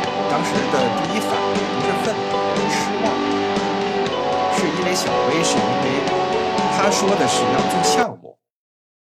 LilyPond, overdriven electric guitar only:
\new Staff \with { instrumentName = "Overdriven electric guitar" } { \time 4/4 \key g \lydian \tempo 4 = 119 <g, d g b d' g'>4 <g b d' g'>4 <g, d g b d' g'>8 <g b d' g'>8 <g b d' g'>4 | <g, d g b d' g'>4 <g b d' g'>4 <g, d g b d' g'>8 <g b d' g'>8 <g b d' g'>4 | <fis, cis fis a cis' fis'>4 <fis a cis' fis'>4 <fis, cis fis a cis' fis'>8 <fis a cis' fis'>8 <fis a cis' fis'>4 | <fis, cis fis a cis' fis'>4 <fis a cis' fis'>4 <fis, cis fis a cis' fis'>8 <fis a cis' fis'>8 <fis a cis' fis'>4 | }